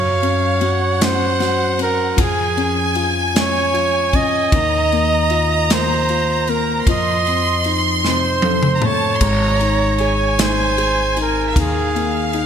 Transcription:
0.00 2.14 F#2 medium
0.00 0.60 F#3 medium
0.00 1.05 C#5 loud
0.00 0.62 F5 medium
0.22 0.99 C#4 medium
0.22 ride soft
0.61 1.39 F#3 medium
0.61 2.18 F#5 loud
0.61 ride soft
1.00 1.77 C#4 medium
1.00 1.81 C5 loud
1.00 snare loud
1.00 ride medium
1.40 2.16 F#3 medium
1.40 snare soft
1.40 ride soft
1.79 2.17 C#4 soft
1.79 2.22 A#4 loud
1.79 ride soft
2.17 4.49 F2 loud
2.17 4.48 F3 medium
2.17 4.52 G#5 loud
2.17 kick loud
2.17 ride medium
2.21 3.10 G#4 medium
2.57 3.33 C#4 medium
2.57 ride soft
2.95 3.72 F4 medium
2.95 ride soft
3.35 4.12 C#4 medium
3.35 4.17 C#5 loud
3.35 snare loud
3.35 ride medium
3.73 4.50 F4 medium
3.73 ride soft
4.13 4.52 C#4 medium
4.13 5.74 D#5 loud
4.13 kick medium
4.13 ride medium
4.52 6.83 D#2 loud
4.52 6.83 D#3 medium
4.52 6.87 A#5 loud
4.52 kick loud
4.52 ride medium
4.92 5.68 A#3 medium
4.92 ride soft
5.30 6.08 F4 medium
5.30 ride soft
5.70 6.47 A#3 medium
5.70 6.51 C5 loud
5.70 snare loud
5.70 ride medium
6.09 6.85 F4 medium
6.09 ride soft
6.47 6.86 A#3 medium
6.47 6.88 A#4 medium
6.47 ride soft
6.85 9.17 F2 medium
6.85 9.18 F3 medium
6.85 8.75 C6 loud
6.85 kick loud
6.85 ride medium
6.89 7.75 D#5 loud
7.27 8.79 C4 medium
7.27 ride soft
7.64 9.18 D#4 medium
7.64 ride soft
8.05 9.18 C3 medium
8.05 8.87 C5 medium
8.05 snare medium
8.42 9.19 A4 medium
8.42 high tom medium
8.63 mid tom medium
8.76 8.83 A#5 medium
8.82 9.20 A3 soft
8.82 10.43 C#5 loud
8.82 9.14 A5 loud
8.82 mid tom medium
9.15 9.22 C6 medium
9.21 11.52 G#1 loud
9.21 11.52 G#3 medium
9.21 10.00 A#5 loud
9.21 kick loud
9.21 crash medium
9.61 10.37 D#4 medium
9.61 ride soft
9.98 10.76 G#4 medium
9.98 11.45 G#5 loud
9.98 ride soft
10.39 11.15 D#4 medium
10.39 11.18 C5 loud
10.39 snare loud
10.39 ride medium
10.78 11.54 G#4 medium
10.78 ride soft
11.17 11.55 D#4 medium
11.17 ride soft
11.21 11.55 A#4 medium
11.48 11.56 E5 medium
11.56 12.46 D#2 loud
11.56 12.46 D#3 medium
11.56 12.46 F5 loud
11.56 kick loud
11.56 ride medium
11.60 12.44 G#4 loud
11.95 12.46 A#3 medium
11.95 ride soft
12.33 12.46 D#4 medium
12.33 ride soft

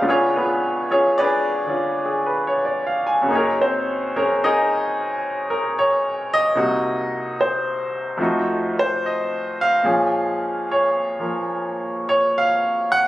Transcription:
0.00 3.28 C#2 soft
0.00 3.23 C#3 soft
0.00 0.35 B3 soft
0.00 1.19 D4 soft
0.00 0.07 F4 soft
0.00 0.11 F5 medium
0.09 0.32 C#4 medium
0.09 0.32 F4 medium
0.09 0.33 G#4 medium
0.09 0.33 C#5 medium
0.36 0.84 B3 soft
0.36 0.84 F4 soft
0.36 0.85 G#4 soft
0.36 0.84 B4 medium
0.91 1.15 C#4 soft
0.91 1.14 F4 soft
0.91 1.14 G#4 medium
0.91 1.15 C#5 medium
1.18 1.61 D4 medium
1.18 1.60 G#4 medium
1.18 1.60 B4 medium
1.18 1.59 D5 medium
1.66 3.29 D3 soft
1.66 3.29 C#4 soft
1.66 3.30 F4 soft
2.05 2.31 G#4 soft
2.26 2.55 B4 soft
2.47 2.86 C#5 medium
2.65 3.02 D5 soft
2.87 3.12 F5 medium
3.07 3.36 G#5 soft
3.22 6.51 F#2 medium
3.22 6.52 C#3 soft
3.28 6.54 A#3 soft
3.28 4.43 D#4 soft
3.32 3.58 C#4 medium
3.32 3.34 G#4 medium
3.32 3.58 G#4 medium
3.32 3.58 C#5 medium
3.37 3.59 A#4 medium
3.62 4.10 C4 medium
3.62 4.09 C5 medium
4.16 4.40 C#4 soft
4.16 4.40 G#4 medium
4.16 4.40 A#4 medium
4.16 4.39 C#5 medium
4.44 4.69 D#4 medium
4.44 4.70 G#4 medium
4.44 4.70 A#4 medium
4.44 4.69 D#5 medium
5.50 5.74 A#4 medium
5.79 6.30 C#5 medium
6.34 7.35 D#5 loud
6.55 8.19 C2 medium
6.55 8.19 C3 soft
6.55 8.19 A#3 soft
6.55 8.19 D#4 soft
6.55 8.20 F#4 medium
7.41 8.73 C5 medium
8.17 9.83 F2 medium
8.17 9.83 F3 soft
8.17 9.84 A3 soft
8.17 9.85 D#4 soft
8.22 9.85 F#4 medium
8.79 9.03 C5 medium
9.06 9.58 D#5 medium
9.61 10.64 F5 medium
9.83 13.07 A#2 soft
9.83 11.18 F3 soft
9.83 13.07 G#3 soft
9.83 13.07 C#4 soft
9.83 13.07 G#4 medium
10.71 12.04 C#5 medium
11.19 13.07 F3 soft
11.19 13.07 A#3 soft
12.09 12.32 C#5 medium
12.38 12.89 F5 medium
12.92 13.07 F#5 loud

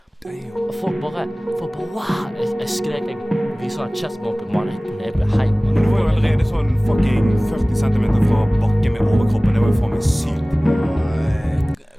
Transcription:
0.25 5.11 B2 medium
0.25 5.11 G#3 medium
0.25 0.41 F#4 medium
0.25 5.11 F#4 medium
0.25 5.11 A#4 medium
0.25 shaker soft
0.44 shaker soft
0.55 0.71 A#4 loud
0.55 shaker medium
0.75 shaker soft
0.86 1.02 F#4 medium
0.86 snare medium
0.86 shaker soft
1.17 1.33 F#4 medium
1.17 shaker medium
1.36 shaker soft
1.47 1.63 A#4 medium
1.47 shaker soft
1.78 1.94 F#4 medium
1.78 shaker medium
1.97 shaker soft
2.09 2.25 F#4 medium
2.09 snare medium
2.09 shaker soft
2.39 2.55 A#4 medium
2.39 shaker medium
2.59 shaker soft
2.69 2.86 F#4 medium
2.69 shaker soft
2.89 shaker soft
3.01 3.17 F#4 medium
3.01 shaker medium
3.20 shaker soft
3.31 3.47 A#4 medium
3.31 snare loud
3.31 shaker soft
3.62 3.78 F#4 medium
3.62 shaker medium
3.80 shaker soft
3.93 4.09 F#4 medium
3.93 shaker soft
4.23 4.39 A#4 loud
4.23 shaker medium
4.41 shaker soft
4.54 4.70 F#4 medium
4.54 snare medium
4.54 shaker soft
4.85 5.00 F#4 medium
4.85 shaker medium
5.03 shaker soft
5.15 5.54 G#1 medium
5.15 10.01 B2 medium
5.15 10.01 G#3 medium
5.15 10.01 F#4 medium
5.15 10.01 A#4 medium
5.15 kick loud
5.15 shaker soft
5.33 low conga medium
5.33 shaker soft
5.46 shaker medium
5.63 6.00 G#1 medium
5.63 shaker soft
5.75 5.90 F#3 medium
5.75 5.90 A#3 medium
5.75 5.90 B3 medium
5.75 5.90 D#4 medium
5.75 5.90 G#4 medium
5.75 snare loud
5.75 shaker soft
6.07 6.46 G#1 medium
6.07 shaker medium
6.24 low conga medium
6.24 shaker soft
6.38 kick loud
6.38 shaker soft
6.54 6.92 G#1 medium
6.68 kick medium
6.68 shaker medium
6.85 8.17 F#3 medium
6.85 8.18 A#3 medium
6.85 8.18 B3 medium
6.85 8.19 D#4 medium
6.85 8.19 G#4 medium
6.85 shaker soft
6.98 7.37 G#1 medium
6.98 snare medium
6.98 shaker soft
7.16 low conga medium
7.16 shaker soft
7.30 shaker medium
7.48 shaker soft
7.60 7.99 G#1 loud
7.60 kick loud
7.60 shaker soft
7.79 shaker soft
7.92 shaker medium
8.08 8.45 G#1 medium
8.08 low conga medium
8.08 shaker soft
8.20 8.34 F#3 medium
8.20 8.35 A#3 medium
8.20 8.35 B3 medium
8.20 8.35 D#4 medium
8.20 8.36 G#4 medium
8.20 snare medium
8.20 shaker soft
8.51 8.90 G#1 medium
8.51 shaker medium
8.71 shaker soft
8.83 kick loud
8.83 shaker soft
8.99 9.36 G#1 medium
8.99 low conga medium
9.12 9.26 F#3 medium
9.12 9.26 A#3 medium
9.12 9.27 B3 medium
9.12 9.27 D#4 medium
9.12 9.27 G#4 medium
9.12 kick medium
9.12 shaker medium
9.32 shaker soft
9.44 9.83 G#1 medium
9.44 snare medium
9.44 shaker soft
9.60 9.71 F#3 medium
9.60 9.71 A#3 medium
9.60 9.71 B3 medium
9.60 9.72 D#4 medium
9.60 9.72 G#4 medium
9.60 shaker soft
9.75 kick loud
9.75 shaker medium
9.92 low conga medium
9.92 shaker soft
10.04 10.44 D#2 medium
10.04 11.74 C#3 medium
10.04 11.74 C#4 medium
10.04 11.74 D#4 medium
10.04 11.74 F#4 medium
10.04 kick loud
10.04 shaker soft
10.23 shaker soft
10.36 shaker medium
10.53 10.90 D#2 medium
10.53 shaker soft
10.65 10.79 F#3 medium
10.65 10.80 A#3 medium
10.65 10.80 C#4 medium
10.65 10.80 D#4 medium
10.65 10.80 A#4 loud
10.65 snare medium
10.65 shaker soft
10.83 low conga medium
10.96 11.35 D#2 medium
10.96 shaker medium
11.14 shaker soft
11.27 kick loud
11.27 shaker soft
11.44 11.74 D#2 medium
11.58 kick medium
11.58 shaker medium

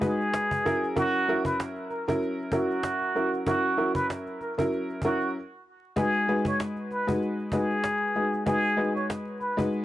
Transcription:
0.01 0.64 G#3 medium
0.01 0.65 D#4 medium
0.01 0.65 F#4 medium
0.01 0.93 G#4 medium
0.01 0.65 B4 loud
0.01 cajon bass medium
0.21 cajon slap soft
0.34 cajon slap loud
0.51 cajon bass medium
0.65 0.94 F#3 medium
0.65 0.94 C#4 medium
0.65 0.95 E4 medium
0.65 0.95 A#4 loud
0.65 cajon bass medium
0.84 cajon slap soft
0.95 1.25 F#3 medium
0.95 1.25 C#4 medium
0.95 1.25 E4 medium
0.95 1.43 F#4 loud
0.95 1.26 A#4 loud
0.95 cajon bass loud
1.14 cajon slap soft
1.28 2.01 F#3 loud
1.28 2.01 C#4 medium
1.28 2.01 E4 medium
1.28 2.02 A#4 loud
1.28 cajon slap soft
1.45 1.58 B4 medium
1.45 cajon bass loud
1.60 cajon slap loud
1.76 cajon slap soft
1.89 2.06 A#4 medium
1.89 cajon slap soft
2.08 2.49 F#3 medium
2.08 2.50 C#4 medium
2.08 2.50 E4 medium
2.08 2.50 A#4 loud
2.08 cajon bass medium
2.22 cajon slap soft
2.40 cajon slap soft
2.52 3.11 F#3 medium
2.52 3.11 C#4 medium
2.52 3.11 E4 medium
2.52 3.42 F#4 medium
2.52 3.11 A#4 loud
2.52 cajon bass medium
2.71 cajon slap soft
2.83 cajon slap loud
3.02 cajon slap soft
3.15 3.44 F#3 medium
3.15 3.44 C#4 medium
3.15 3.45 E4 medium
3.15 3.45 A#4 medium
3.15 cajon slap soft
3.34 cajon slap soft
3.46 3.76 F#3 medium
3.46 3.76 C#4 medium
3.46 3.76 E4 medium
3.46 3.92 F#4 loud
3.46 3.76 A#4 loud
3.46 cajon bass loud
3.77 4.51 F#3 medium
3.77 4.51 C#4 medium
3.77 4.51 E4 medium
3.77 4.51 A#4 loud
3.77 cajon slap soft
3.95 4.07 B4 medium
3.95 cajon bass loud
4.10 cajon slap loud
4.26 cajon slap soft
4.41 4.56 A#4 medium
4.41 cajon slap soft
4.58 4.99 F#3 medium
4.58 5.00 C#4 medium
4.58 5.00 E4 medium
4.58 5.00 A#4 loud
4.58 cajon bass medium
4.72 cajon slap soft
4.90 cajon slap soft
5.02 5.35 F#3 medium
5.02 5.35 C#4 medium
5.02 5.35 E4 medium
5.02 5.33 F#4 medium
5.02 5.35 A#4 loud
5.02 cajon bass medium
5.21 cajon slap soft
5.96 6.25 G#3 loud
5.96 6.26 D#4 medium
5.96 6.26 F#4 medium
5.96 6.43 G#4 loud
5.96 6.26 B4 loud
5.96 cajon bass loud
6.15 cajon slap soft
6.28 7.01 G#3 medium
6.28 7.01 D#4 medium
6.28 7.01 F#4 medium
6.28 7.01 B4 loud
6.28 cajon slap soft
6.45 6.59 C#5 medium
6.45 cajon bass loud
6.60 cajon slap loud
6.76 cajon slap soft
6.91 7.07 B4 medium
6.91 cajon slap soft
7.07 7.49 G#3 medium
7.07 7.49 D#4 medium
7.07 7.50 F#4 medium
7.07 7.50 B4 loud
7.07 cajon bass medium
7.22 cajon slap soft
7.40 cajon slap soft
7.52 8.11 G#3 medium
7.52 8.11 D#4 medium
7.52 8.11 F#4 medium
7.52 8.43 G#4 medium
7.52 8.11 B4 loud
7.52 cajon bass medium
7.71 cajon slap soft
7.84 cajon slap loud
8.02 cajon slap soft
8.15 8.44 G#3 medium
8.15 8.45 D#4 medium
8.15 8.45 F#4 medium
8.15 8.45 B4 medium
8.15 cajon slap soft
8.34 cajon slap soft
8.46 8.75 G#3 loud
8.46 8.76 D#4 medium
8.46 8.76 F#4 medium
8.46 8.93 G#4 loud
8.46 8.76 B4 loud
8.46 cajon bass loud
8.64 cajon slap soft
8.77 9.50 G#3 medium
8.77 9.51 D#4 medium
8.77 9.51 F#4 medium
8.77 9.51 B4 loud
8.77 cajon slap soft
8.95 9.08 C#5 medium
8.95 cajon slap soft
9.10 cajon slap loud
9.26 cajon slap soft
9.41 9.56 B4 medium
9.41 cajon slap soft
9.57 9.84 G#3 medium
9.57 9.84 D#4 medium
9.57 9.84 F#4 medium
9.57 9.84 B4 loud
9.57 cajon bass medium
9.72 cajon slap soft

